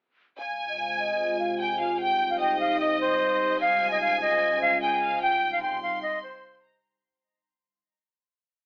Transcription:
0.39 C3 G#3 F4 C5 F5 G#5
0.69 D#5
0.79 F5
0.99 D#5
1.39 F5
1.59 G5 G#5
1.80 F5
2.00 G3 D#4 C5 G5
2.30 F5
2.40 D#5 G5
2.60 F5
2.80 D#5
3.01 C5
3.61 C#3 G#3 F4 F5 G#5
3.91 D#5
4.01 F5
4.21 D#5
4.62 F5
4.82 G5 G#5
5.02 F5
5.22 C3 G3 D#4 G5
5.52 F5
5.62 G5 C6
5.82 F5
6.02 D#5
6.23 C5
6.63 A#5

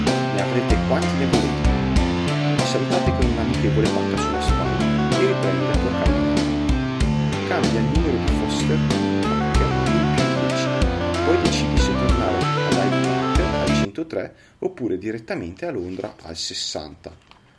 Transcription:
0.07 C3 C4 G4 C5 G5, snare, ride, tambourine
0.38 G4 C5 A5, ride
0.69 F2 F3 C4 F4 C5 F5, kick, ride
1.00 F4 C5 F5, ride
1.32 D2 D3 A3 D4 A4 D5 F#5, snare, ride, tambourine
1.64 C2 C3 G3 C4 A4 D5 F#5, kick, ride
1.96 F2 F3 C4 F4 A4 D5 A5, kick, ride
2.27 D3 D4 A4 D5 E5, ride
2.58 C3 C4 G4 C5 G5, snare, ride, tambourine
2.90 G4 C5 G5, snare
3.06 floor tom
3.21 D2 D3 A3 D4 F#4 A4, kick, ride
3.53 D2 D3 A3 D4 F#4 A4, ride
3.83 G2 D3 G3 A3 D4 G4 A4, snare, ride
4.15 D2 D3 A3 D4 F#4 A4, ride
4.34 F#4
4.47 C2 C3 G3 A3 C4 D4 F#4 A4, kick, ride
4.65 F#4
4.78 D2 D3 A3 E4 F#4 A4, ride
4.83 D4
4.98 F#4
5.11 C3 G3 C4 E4 G4 C5, snare, ride
5.30 D4
5.42 G3 C4 E4 G4, ride
5.60 D4
5.74 F2 D3 F3 A3 B3 C4 D4 F4 A4, kick, ride
5.93 D4
6.06 D2 D3 A3 D4 F#4 A4, kick, ride
6.36 D3 A3 D4 F#4 A4, snare, ride
6.69 C3 C4 D4 G4 A4 C5, kick, ride
7.00 D2 D3 A3 D4 F#4 A4, kick, ride
7.32 G2 G3 D4 G4 A4, ride
7.63 D2 D3 A3 D4 F#4 A4, snare, ride
7.95 F2 F3 C4 D4 F4 A4, kick, ride
8.27 D2 D3 A3 D4 F#4 A4, kick, ride
8.58 D2 D3 A3 F#4 A4, ride
8.88 G2 D3 G3 A3 D4 A4, snare, ride
8.93 G4
9.21 D2 D3 A3 D4 F#4 A4, ride
9.40 F#4
9.53 C2 C3 G3 A3 C4 D4 F#4 A4, kick, ride
9.71 F#4
9.85 D2 D3 A3 D4 E4 F#4 A4, ride
10.04 F#4
10.17 C3 G3 C4 E4 G4 C5, snare, ride
10.36 D4
10.48 G3 C4 E4 G4, ride
10.67 D4
10.81 F2 F3 B3 C4 F4 C5, kick, ride
11.00 D4
11.13 C4 F4 C5, ride
11.44 D2 D3 A3 D4 F#4 A4, snare, ride
11.76 C2 C3 G3 C4 D4 F#4 A4 B4, kick, ride
11.95 D5
12.08 F2 F3 A3 C4 D4 F4 A4, kick, ride
12.28 F#4
12.40 D3 D4 F#4 A4 D5, ride
12.57 B4
12.72 C3 G3 C4 F#4 G4 C5, snare, ride
12.92 E4
13.03 G3 C4 F#4 G4, ride
13.22 A4
13.35 D2 D3 A3 D4 E4 F#4 A4, kick, ride
13.53 D4
13.67 D2 D3 A3 D4 E4 F#4, ride, tambourine

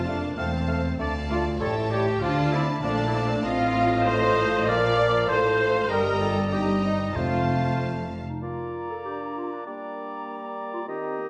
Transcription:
Already playing: F1 F2 C5 F5 A5
0.06 A3 A#3 D4 D5 F5
0.37 E1 E2 A3 C4 C5 F5 A5
0.68 A3 F5
0.98 D2 A3 D5 F5 A5
1.30 A3 D4 F4 D5 F5
1.60 A1 A2 G3 E4 A4 C#5 G5 A5
1.90 G3 E4 G4 C#5 G5
2.21 D2 D3 F3 D4 F4 D5 F5 A5
2.52 F3 C4 E4 D5 E5
2.81 A#1 A#2 F3 A3 D4 D5 F5 A5
3.08 E4
3.14 F3 D4 D5
3.25 C4
3.34 D4
3.43 A1 A2 F3 C4 F4 D#5 F5
4.06 A4 C5 D#5 F5 C6
4.61 D#5
4.67 A#1 A#2 A#4 D5 F5 D6
5.28 A1 A2 A4 C5 F5 C6
5.89 G1 G2 G3 G4 A#4 D#5 G5 A#5
6.20 F4 A4 A5
6.51 G3 D#4 G4 D#5 G5 A#5
6.82 C4 D#4 D#5
7.14 F1 F2 A3 C4 F4 C5 F5 A5
8.27 D#4
8.42 A#3 F4 D5 A#5
8.90 A4
9.05 D4 G4
9.37 F4
9.52 D4
9.67 G3 A#3 D5 A#5
10.73 F4
10.87 D#3 C4 G4 D#5 A#5
11.18 A#3

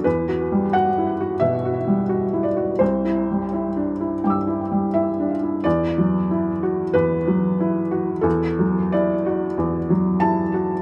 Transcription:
0.04 E2 B4
0.28 F#4
0.52 G3
0.73 F#4 F#5
0.98 E4
1.20 F#4
1.40 B2 E5
1.65 F#4
1.87 G3
2.09 F#4
2.33 E4
2.43 D5
2.57 F#4
2.79 C2 C5
3.05 E4
3.31 G3
3.53 E4
3.76 D4
4.01 E4
4.24 G2 G5 D6
4.30 E6
4.47 E4
4.72 G3
4.94 E4 E5
5.20 D4
5.43 E4
5.64 E2 D5
5.98 F#3
6.31 E4
6.63 F#4
6.93 E2 B4
7.28 F#3
7.60 E4
7.91 F#4
8.21 E2 A4
8.59 F#3
8.92 E4 D5
9.26 F#4
9.58 E2
9.90 F#3
10.20 E4 A5
10.54 F#4

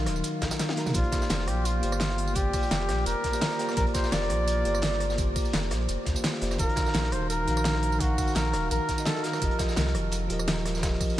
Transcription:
Already playing: D#3 F#3 D#4 A#4 F5
0.06 D#1, cross-stick, snare, closed hi-hat, open hi-hat
0.16 tambourine
0.24 closed hi-hat, tambourine
0.42 A#1, kick, snare, closed hi-hat, tambourine
0.51 snare, closed hi-hat, tambourine
0.59 snare, closed hi-hat, tambourine
0.69 snare, closed hi-hat, high tom
0.75 D#3 D#4 F#4 A#4 A#5, snare, closed hi-hat, open hi-hat
0.86 snare, mid tom, tambourine
0.92 A#1 A#3 F4 G4, kick, closed hi-hat, tambourine
0.96 C5 D5
1.04 closed hi-hat
1.12 kick, cross-stick, snare, closed hi-hat, tambourine
1.22 snare, tambourine
1.29 F1, snare, closed hi-hat, tambourine
1.39 snare
1.47 A#1 G4, cross-stick, closed hi-hat, open hi-hat
1.65 F4, closed hi-hat, tambourine
1.80 G1 A#3 F4 G4, closed hi-hat, tambourine
1.85 C5 D5
1.92 cross-stick, tambourine
2.00 snare, closed hi-hat, tambourine
2.10 snare
2.18 open hi-hat
2.27 tambourine
2.33 A#3 F4 G4, kick, closed hi-hat, tambourine
2.38 C5 D5
2.53 kick, cross-stick, closed hi-hat, open hi-hat, tambourine
2.63 tambourine
2.71 F1, snare, closed hi-hat, tambourine
2.89 A#1, cross-stick, snare, closed hi-hat, open hi-hat
3.06 F1 A#4, closed hi-hat, tambourine
3.24 kick, snare, closed hi-hat, tambourine
3.32 A#3 F4 G4 C5 D5, closed hi-hat, tambourine
3.41 snare, closed hi-hat, tambourine
3.51 snare
3.58 A#3 F4 G4 C5 D5, snare, closed hi-hat, open hi-hat
3.69 cross-stick, snare, tambourine
3.74 A#1 A#3 F4 G4 A#4, kick, closed hi-hat, tambourine
3.79 C5 D5
3.87 closed hi-hat
3.94 C5, kick, cross-stick, snare, closed hi-hat, tambourine
4.04 snare, tambourine
4.12 F1 D5, snare, closed hi-hat, tambourine
4.22 snare
4.30 A#1, cross-stick, closed hi-hat, open hi-hat
4.48 closed hi-hat, tambourine
4.62 G1 A#3 F4 G4, closed hi-hat, tambourine
4.67 C5 D5
4.75 cross-stick, tambourine
4.82 snare, closed hi-hat, tambourine
4.92 snare
5.00 cross-stick, closed hi-hat, open hi-hat
5.10 snare, tambourine
5.15 A#3 F4 G4, kick, closed hi-hat, tambourine
5.20 C5 D5
5.36 kick, cross-stick, closed hi-hat, open hi-hat, tambourine
5.45 tambourine
5.53 F1, snare, closed hi-hat, tambourine
5.71 A#1, cross-stick, snare, closed hi-hat, open hi-hat
5.88 F1, closed hi-hat, tambourine
6.05 D2, kick, snare, closed hi-hat, tambourine
6.14 A#3 F4 G4 C5 D5, closed hi-hat, tambourine
6.24 snare, closed hi-hat, tambourine
6.33 snare
6.40 F1 A#3 F4 G4 C5 D5, snare, closed hi-hat, open hi-hat
6.51 cross-stick, snare, tambourine
6.56 D#1 D#3 D#4 F#4 A#4, kick, closed hi-hat, tambourine
6.61 A#4 F5
6.69 closed hi-hat
6.76 kick, cross-stick, snare, closed hi-hat, tambourine
6.86 snare, tambourine
6.94 A#1, snare, closed hi-hat, tambourine
7.03 snare
7.12 D#1 C5, cross-stick, closed hi-hat, open hi-hat
7.30 A#4, closed hi-hat, tambourine
7.44 A#1 D#3 D#4 F#4, closed hi-hat, tambourine
7.49 A#4 F5
7.57 cross-stick, tambourine
7.64 snare, closed hi-hat, tambourine
7.75 snare
7.83 open hi-hat
7.92 tambourine
7.97 D#3 D#4 F#4, kick, closed hi-hat, tambourine
8.02 A#4 F5
8.18 kick, cross-stick, closed hi-hat, open hi-hat, tambourine
8.28 tambourine
8.35 A#1 A#4, snare, closed hi-hat, tambourine
8.53 D#1, cross-stick, snare, closed hi-hat, open hi-hat
8.71 A#1 A#4, closed hi-hat, tambourine
8.88 kick, snare, closed hi-hat, tambourine
8.96 D#3 D#4 F#4 A#4 D#5, closed hi-hat, tambourine
9.05 A4, snare, closed hi-hat, tambourine
9.15 snare
9.23 D#3 D#4 F#4 A#4 F5, snare, closed hi-hat, open hi-hat
9.33 cross-stick, snare, tambourine
9.39 F1 F3 F4 G4, kick, closed hi-hat, tambourine
9.44 A#4 D#5
9.51 closed hi-hat
9.59 kick, cross-stick, snare, closed hi-hat, tambourine
9.69 snare, tambourine
9.76 C2, snare, closed hi-hat, tambourine
9.87 snare
9.95 F1, cross-stick, closed hi-hat, open hi-hat
10.12 closed hi-hat, tambourine
10.27 D#1 F3 F4 G4, closed hi-hat, tambourine
10.32 A#4 D#5
10.39 cross-stick, tambourine
10.48 snare, closed hi-hat, tambourine
10.56 snare
10.65 cross-stick, snare, closed hi-hat, open hi-hat
10.75 snare, tambourine
10.80 F3 F4 G4, kick, snare, closed hi-hat, tambourine
10.84 A#4 D#5
10.93 snare
11.01 kick, cross-stick, closed hi-hat, open hi-hat, tambourine
11.10 tambourine

